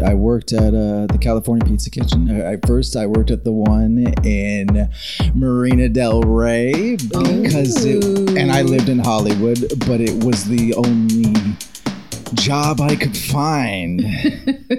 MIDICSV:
0, 0, Header, 1, 2, 480
1, 0, Start_track
1, 0, Tempo, 512821
1, 545, Time_signature, 4, 2, 24, 8
1, 12534, End_track
2, 0, Start_track
2, 0, Title_t, "Drums"
2, 64, Note_on_c, 9, 36, 109
2, 158, Note_off_c, 9, 36, 0
2, 544, Note_on_c, 9, 36, 109
2, 637, Note_off_c, 9, 36, 0
2, 1024, Note_on_c, 9, 36, 108
2, 1117, Note_off_c, 9, 36, 0
2, 1504, Note_on_c, 9, 36, 106
2, 1597, Note_off_c, 9, 36, 0
2, 1878, Note_on_c, 9, 36, 54
2, 1972, Note_off_c, 9, 36, 0
2, 1984, Note_on_c, 9, 36, 105
2, 2078, Note_off_c, 9, 36, 0
2, 2464, Note_on_c, 9, 36, 101
2, 2558, Note_off_c, 9, 36, 0
2, 2944, Note_on_c, 9, 36, 100
2, 3038, Note_off_c, 9, 36, 0
2, 3424, Note_on_c, 9, 36, 100
2, 3518, Note_off_c, 9, 36, 0
2, 3798, Note_on_c, 9, 36, 56
2, 3892, Note_off_c, 9, 36, 0
2, 3904, Note_on_c, 9, 36, 104
2, 3997, Note_off_c, 9, 36, 0
2, 4384, Note_on_c, 9, 36, 110
2, 4478, Note_off_c, 9, 36, 0
2, 4864, Note_on_c, 9, 36, 107
2, 4958, Note_off_c, 9, 36, 0
2, 5344, Note_on_c, 9, 36, 103
2, 5438, Note_off_c, 9, 36, 0
2, 5718, Note_on_c, 9, 36, 54
2, 5812, Note_off_c, 9, 36, 0
2, 5824, Note_on_c, 9, 36, 104
2, 5918, Note_off_c, 9, 36, 0
2, 6304, Note_on_c, 9, 36, 113
2, 6305, Note_on_c, 9, 38, 47
2, 6305, Note_on_c, 9, 42, 52
2, 6307, Note_on_c, 9, 82, 32
2, 6398, Note_off_c, 9, 36, 0
2, 6398, Note_off_c, 9, 38, 0
2, 6398, Note_off_c, 9, 42, 0
2, 6400, Note_off_c, 9, 82, 0
2, 6544, Note_on_c, 9, 46, 102
2, 6546, Note_on_c, 9, 82, 73
2, 6638, Note_off_c, 9, 46, 0
2, 6640, Note_off_c, 9, 82, 0
2, 6678, Note_on_c, 9, 42, 63
2, 6680, Note_on_c, 9, 82, 40
2, 6682, Note_on_c, 9, 63, 93
2, 6772, Note_off_c, 9, 42, 0
2, 6774, Note_off_c, 9, 82, 0
2, 6776, Note_off_c, 9, 63, 0
2, 6784, Note_on_c, 9, 36, 110
2, 6784, Note_on_c, 9, 38, 49
2, 6784, Note_on_c, 9, 42, 57
2, 6786, Note_on_c, 9, 82, 32
2, 6878, Note_off_c, 9, 36, 0
2, 6878, Note_off_c, 9, 38, 0
2, 6878, Note_off_c, 9, 42, 0
2, 6880, Note_off_c, 9, 82, 0
2, 7025, Note_on_c, 9, 46, 103
2, 7027, Note_on_c, 9, 82, 78
2, 7118, Note_off_c, 9, 46, 0
2, 7120, Note_off_c, 9, 82, 0
2, 7159, Note_on_c, 9, 42, 64
2, 7161, Note_on_c, 9, 82, 41
2, 7252, Note_off_c, 9, 42, 0
2, 7254, Note_off_c, 9, 82, 0
2, 7264, Note_on_c, 9, 36, 109
2, 7264, Note_on_c, 9, 38, 49
2, 7264, Note_on_c, 9, 42, 51
2, 7266, Note_on_c, 9, 82, 32
2, 7271, Note_on_c, 9, 63, 61
2, 7358, Note_off_c, 9, 36, 0
2, 7358, Note_off_c, 9, 38, 0
2, 7358, Note_off_c, 9, 42, 0
2, 7360, Note_off_c, 9, 82, 0
2, 7365, Note_off_c, 9, 63, 0
2, 7504, Note_on_c, 9, 46, 100
2, 7506, Note_on_c, 9, 82, 76
2, 7507, Note_on_c, 9, 64, 87
2, 7598, Note_off_c, 9, 46, 0
2, 7600, Note_off_c, 9, 64, 0
2, 7600, Note_off_c, 9, 82, 0
2, 7638, Note_on_c, 9, 36, 60
2, 7639, Note_on_c, 9, 42, 66
2, 7641, Note_on_c, 9, 82, 44
2, 7732, Note_off_c, 9, 36, 0
2, 7733, Note_off_c, 9, 42, 0
2, 7735, Note_off_c, 9, 82, 0
2, 7744, Note_on_c, 9, 36, 113
2, 7745, Note_on_c, 9, 38, 52
2, 7745, Note_on_c, 9, 42, 54
2, 7747, Note_on_c, 9, 82, 33
2, 7838, Note_off_c, 9, 36, 0
2, 7838, Note_off_c, 9, 38, 0
2, 7838, Note_off_c, 9, 42, 0
2, 7840, Note_off_c, 9, 82, 0
2, 7984, Note_on_c, 9, 46, 100
2, 7987, Note_on_c, 9, 82, 77
2, 7992, Note_on_c, 9, 63, 89
2, 8078, Note_off_c, 9, 46, 0
2, 8080, Note_off_c, 9, 82, 0
2, 8086, Note_off_c, 9, 63, 0
2, 8119, Note_on_c, 9, 42, 65
2, 8121, Note_on_c, 9, 82, 42
2, 8212, Note_off_c, 9, 42, 0
2, 8214, Note_off_c, 9, 82, 0
2, 8224, Note_on_c, 9, 36, 118
2, 8225, Note_on_c, 9, 38, 50
2, 8225, Note_on_c, 9, 42, 51
2, 8227, Note_on_c, 9, 82, 31
2, 8318, Note_off_c, 9, 36, 0
2, 8318, Note_off_c, 9, 38, 0
2, 8318, Note_off_c, 9, 42, 0
2, 8320, Note_off_c, 9, 82, 0
2, 8464, Note_on_c, 9, 46, 100
2, 8466, Note_on_c, 9, 82, 71
2, 8557, Note_off_c, 9, 46, 0
2, 8559, Note_off_c, 9, 82, 0
2, 8599, Note_on_c, 9, 42, 62
2, 8600, Note_on_c, 9, 63, 96
2, 8601, Note_on_c, 9, 82, 42
2, 8692, Note_off_c, 9, 42, 0
2, 8694, Note_off_c, 9, 63, 0
2, 8694, Note_off_c, 9, 82, 0
2, 8704, Note_on_c, 9, 36, 112
2, 8705, Note_on_c, 9, 38, 55
2, 8705, Note_on_c, 9, 42, 53
2, 8707, Note_on_c, 9, 82, 32
2, 8798, Note_off_c, 9, 36, 0
2, 8798, Note_off_c, 9, 38, 0
2, 8798, Note_off_c, 9, 42, 0
2, 8800, Note_off_c, 9, 82, 0
2, 8945, Note_on_c, 9, 46, 109
2, 8947, Note_on_c, 9, 82, 75
2, 9038, Note_off_c, 9, 46, 0
2, 9040, Note_off_c, 9, 82, 0
2, 9078, Note_on_c, 9, 42, 62
2, 9080, Note_on_c, 9, 82, 40
2, 9172, Note_off_c, 9, 42, 0
2, 9174, Note_off_c, 9, 82, 0
2, 9182, Note_on_c, 9, 63, 70
2, 9184, Note_on_c, 9, 36, 118
2, 9185, Note_on_c, 9, 38, 54
2, 9185, Note_on_c, 9, 42, 50
2, 9187, Note_on_c, 9, 82, 31
2, 9276, Note_off_c, 9, 63, 0
2, 9278, Note_off_c, 9, 36, 0
2, 9278, Note_off_c, 9, 38, 0
2, 9278, Note_off_c, 9, 42, 0
2, 9280, Note_off_c, 9, 82, 0
2, 9425, Note_on_c, 9, 46, 107
2, 9427, Note_on_c, 9, 82, 72
2, 9430, Note_on_c, 9, 64, 89
2, 9518, Note_off_c, 9, 46, 0
2, 9520, Note_off_c, 9, 82, 0
2, 9523, Note_off_c, 9, 64, 0
2, 9558, Note_on_c, 9, 36, 61
2, 9559, Note_on_c, 9, 42, 64
2, 9561, Note_on_c, 9, 82, 42
2, 9652, Note_off_c, 9, 36, 0
2, 9652, Note_off_c, 9, 42, 0
2, 9654, Note_off_c, 9, 82, 0
2, 9664, Note_on_c, 9, 36, 119
2, 9664, Note_on_c, 9, 38, 55
2, 9664, Note_on_c, 9, 42, 52
2, 9667, Note_on_c, 9, 82, 31
2, 9758, Note_off_c, 9, 36, 0
2, 9758, Note_off_c, 9, 38, 0
2, 9758, Note_off_c, 9, 42, 0
2, 9760, Note_off_c, 9, 82, 0
2, 9900, Note_on_c, 9, 63, 85
2, 9905, Note_on_c, 9, 46, 109
2, 9907, Note_on_c, 9, 82, 73
2, 9994, Note_off_c, 9, 63, 0
2, 9998, Note_off_c, 9, 46, 0
2, 10000, Note_off_c, 9, 82, 0
2, 10038, Note_on_c, 9, 42, 63
2, 10040, Note_on_c, 9, 82, 43
2, 10132, Note_off_c, 9, 42, 0
2, 10134, Note_off_c, 9, 82, 0
2, 10144, Note_on_c, 9, 36, 123
2, 10145, Note_on_c, 9, 38, 57
2, 10145, Note_on_c, 9, 42, 49
2, 10147, Note_on_c, 9, 82, 31
2, 10237, Note_off_c, 9, 36, 0
2, 10238, Note_off_c, 9, 38, 0
2, 10238, Note_off_c, 9, 42, 0
2, 10240, Note_off_c, 9, 82, 0
2, 10384, Note_on_c, 9, 46, 106
2, 10386, Note_on_c, 9, 82, 73
2, 10478, Note_off_c, 9, 46, 0
2, 10480, Note_off_c, 9, 82, 0
2, 10518, Note_on_c, 9, 42, 58
2, 10520, Note_on_c, 9, 82, 38
2, 10523, Note_on_c, 9, 63, 95
2, 10612, Note_off_c, 9, 42, 0
2, 10614, Note_off_c, 9, 82, 0
2, 10616, Note_off_c, 9, 63, 0
2, 10623, Note_on_c, 9, 36, 120
2, 10624, Note_on_c, 9, 38, 61
2, 10624, Note_on_c, 9, 42, 53
2, 10626, Note_on_c, 9, 82, 33
2, 10717, Note_off_c, 9, 36, 0
2, 10718, Note_off_c, 9, 38, 0
2, 10718, Note_off_c, 9, 42, 0
2, 10720, Note_off_c, 9, 82, 0
2, 10864, Note_on_c, 9, 46, 112
2, 10866, Note_on_c, 9, 82, 75
2, 10957, Note_off_c, 9, 46, 0
2, 10959, Note_off_c, 9, 82, 0
2, 10997, Note_on_c, 9, 42, 59
2, 10999, Note_on_c, 9, 82, 41
2, 11091, Note_off_c, 9, 42, 0
2, 11093, Note_off_c, 9, 82, 0
2, 11098, Note_on_c, 9, 63, 70
2, 11103, Note_on_c, 9, 36, 120
2, 11104, Note_on_c, 9, 38, 60
2, 11104, Note_on_c, 9, 42, 49
2, 11106, Note_on_c, 9, 82, 31
2, 11192, Note_off_c, 9, 63, 0
2, 11197, Note_off_c, 9, 36, 0
2, 11197, Note_off_c, 9, 38, 0
2, 11197, Note_off_c, 9, 42, 0
2, 11199, Note_off_c, 9, 82, 0
2, 11343, Note_on_c, 9, 46, 110
2, 11345, Note_on_c, 9, 64, 79
2, 11346, Note_on_c, 9, 82, 70
2, 11437, Note_off_c, 9, 46, 0
2, 11438, Note_off_c, 9, 64, 0
2, 11439, Note_off_c, 9, 82, 0
2, 11477, Note_on_c, 9, 36, 64
2, 11478, Note_on_c, 9, 42, 63
2, 11480, Note_on_c, 9, 82, 41
2, 11571, Note_off_c, 9, 36, 0
2, 11571, Note_off_c, 9, 42, 0
2, 11573, Note_off_c, 9, 82, 0
2, 11583, Note_on_c, 9, 36, 123
2, 11584, Note_on_c, 9, 38, 64
2, 11584, Note_on_c, 9, 42, 49
2, 11586, Note_on_c, 9, 82, 31
2, 11677, Note_off_c, 9, 36, 0
2, 11678, Note_off_c, 9, 38, 0
2, 11678, Note_off_c, 9, 42, 0
2, 11680, Note_off_c, 9, 82, 0
2, 11824, Note_on_c, 9, 46, 110
2, 11826, Note_on_c, 9, 63, 96
2, 11826, Note_on_c, 9, 82, 74
2, 11918, Note_off_c, 9, 46, 0
2, 11920, Note_off_c, 9, 63, 0
2, 11920, Note_off_c, 9, 82, 0
2, 11959, Note_on_c, 9, 42, 63
2, 11961, Note_on_c, 9, 82, 42
2, 12052, Note_off_c, 9, 42, 0
2, 12054, Note_off_c, 9, 82, 0
2, 12063, Note_on_c, 9, 36, 119
2, 12064, Note_on_c, 9, 38, 62
2, 12064, Note_on_c, 9, 42, 50
2, 12067, Note_on_c, 9, 82, 32
2, 12157, Note_off_c, 9, 36, 0
2, 12158, Note_off_c, 9, 38, 0
2, 12158, Note_off_c, 9, 42, 0
2, 12160, Note_off_c, 9, 82, 0
2, 12304, Note_on_c, 9, 46, 103
2, 12306, Note_on_c, 9, 82, 73
2, 12398, Note_off_c, 9, 46, 0
2, 12400, Note_off_c, 9, 82, 0
2, 12438, Note_on_c, 9, 42, 60
2, 12440, Note_on_c, 9, 82, 41
2, 12442, Note_on_c, 9, 63, 101
2, 12532, Note_off_c, 9, 42, 0
2, 12534, Note_off_c, 9, 63, 0
2, 12534, Note_off_c, 9, 82, 0
2, 12534, End_track
0, 0, End_of_file